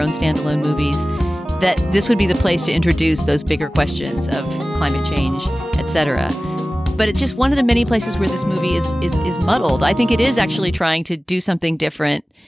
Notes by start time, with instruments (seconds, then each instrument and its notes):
Already playing: tine electric piano D#3 G#3 C4 F4, clean electric guitar C4
0.06 trombone A#2, tenor saxophone A#3, muted fretless electric bass stroke, closed hi-hat, low conga
0.21 fretless electric bass D#2, clean electric guitar C#4, low conga
0.34 trombone C3, tine electric piano D#3 G#3 C4 F4, tenor saxophone C4, snare, closed hi-hat
0.49 fretless electric bass D#3
0.63 trombone G#3, clean electric guitar C4, tenor saxophone G#4, closed hi-hat
0.77 fretless electric bass D#2, low conga
0.92 tine electric piano D#3 G#3 C4 F4, clean electric guitar D#4, closed hi-hat, low conga
1.18 fretless electric bass D#2, trombone F3, tenor saxophone F4, clean electric guitar F4, kick, closed hi-hat, high conga, low conga
1.45 fretless electric bass D#2, trombone D#3, tenor saxophone D#4, closed hi-hat
1.63 clean electric guitar G#4, muted fretless electric bass stroke
1.73 tine electric piano D#3 G#3, tenor saxophone C4
1.77 fretless electric bass D#2, trombone C3, tine electric piano C4 F4, kick, closed hi-hat, high conga, low conga
1.92 clean electric guitar C4
2.02 trombone A#2, tenor saxophone A#3, muted fretless electric bass stroke, closed hi-hat, low conga
2.19 fretless electric bass D#2, clean electric guitar C#4, low conga
2.32 trombone C3, tine electric piano D#3 G#3 C4 G#4, tenor saxophone C4, snare, closed hi-hat
2.47 fretless electric bass D#3, high conga
2.62 clean electric guitar C4, closed hi-hat
2.76 fretless electric bass D#2
2.90 tine electric piano D#3 G#3 C4 G#4, clean electric guitar D#4, kick, closed hi-hat
3.18 fretless electric bass D#2, clean electric guitar F4, tine electric piano D#5, closed hi-hat, high conga, low conga
3.46 fretless electric bass D#2, tine electric piano F#5, closed hi-hat
3.61 clean electric guitar G#4, muted fretless electric bass stroke
3.75 fretless electric bass D#2, tine electric piano D#3 F#3 C4 F4, kick, closed hi-hat, high conga, low conga
3.89 clean electric guitar A#3
4.02 tenor saxophone A#3, muted fretless electric bass stroke, snare, closed hi-hat, low conga
4.08 trombone A#2
4.17 fretless electric bass D#2, clean electric guitar C4
4.32 tine electric piano D#3 F#3 C4 F#4, tenor saxophone C4, snare, closed hi-hat
4.37 trombone C3
4.45 fretless electric bass D#3, high conga
4.60 clean electric guitar A#3, tenor saxophone G#4, closed hi-hat
4.64 trombone G#3
4.75 fretless electric bass D#2
4.88 tine electric piano D#3 F#3 C4 F4, clean electric guitar C4, closed hi-hat, low conga
5.16 fretless electric bass D#2, clean electric guitar D#4, tenor saxophone F#4, kick, closed hi-hat, high conga, low conga
5.21 trombone F#3
5.45 fretless electric bass C2, tenor saxophone A#4, snare, closed hi-hat
5.50 trombone A#3
5.60 clean electric guitar F#4
5.72 fretless electric bass D#2, tine electric piano D#3 F#3 C4 D#4, kick, closed hi-hat, high conga, low conga
5.88 clean electric guitar A#3
6.01 trombone F3, tenor saxophone F4, muted fretless electric bass stroke, closed hi-hat, low conga
6.16 fretless electric bass D#2, clean electric guitar C4, low conga
6.29 tine electric piano D#3 F#3 C4 F#4, trombone F#3, tenor saxophone F#4, snare, closed hi-hat
6.44 fretless electric bass D#3, high conga, low conga
6.58 clean electric guitar A#3, snare, closed hi-hat
6.72 fretless electric bass D#2, low conga
6.86 tine electric piano D#3 F#3 C4 F#4, clean electric guitar C4, kick, snare, closed hi-hat, low conga
7.01 low conga
7.14 fretless electric bass D#2, clean electric guitar D#4, tine electric piano D#5, closed hi-hat, high conga
7.42 fretless electric bass C2, tine electric piano G#5, snare, closed hi-hat
7.57 clean electric guitar F#4, muted fretless electric bass stroke, low conga
7.71 fretless electric bass D#2, tine electric piano C3 G#3 A#3 F#4, kick, closed hi-hat, high conga, low conga
7.86 clean electric guitar A#3
7.99 tenor saxophone F4, muted fretless electric bass stroke, snare, closed hi-hat, low conga
8.04 trombone F3
8.14 fretless electric bass D#2, clean electric guitar C4
8.27 tine electric piano C3 G#3 A#3 F#4, trombone C4, tenor saxophone C5, snare, closed hi-hat
8.42 fretless electric bass D#3, high conga
8.56 clean electric guitar A#3, trombone C4, tenor saxophone C5, snare, closed hi-hat
8.70 fretless electric bass D#2
8.84 tine electric piano C3 G#3 A#3 D#4, clean electric guitar C4, closed hi-hat
9.12 fretless electric bass D#2, trombone A#3, clean electric guitar D#4, tenor saxophone A#4, kick, closed hi-hat, high conga, low conga
9.41 fretless electric bass F#2, trombone G#3, tenor saxophone G#4, closed hi-hat
9.55 trombone F#3, clean electric guitar F#4, tenor saxophone F#4, muted fretless electric bass stroke
9.69 fretless electric bass D#2, tine electric piano C3 G#3 A#3 F4, trombone D#3, tenor saxophone D#4, kick, closed hi-hat, high conga, low conga
9.84 clean electric guitar A#3
9.97 muted fretless electric bass stroke, snare, closed hi-hat
10.11 fretless electric bass D#2, clean electric guitar C4, low conga
10.25 tine electric piano C3 G#3 A#3 F#4, snare, closed hi-hat
10.39 fretless electric bass D#3, high conga
10.54 clean electric guitar A#3, snare, closed hi-hat
10.68 fretless electric bass D#2, low conga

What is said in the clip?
own standalone movies. That this would be the place to introduce those bigger questions of climate change, et cetera but it's just one of the many places where this movie is is is muddled. I think it is actually trying to do something different,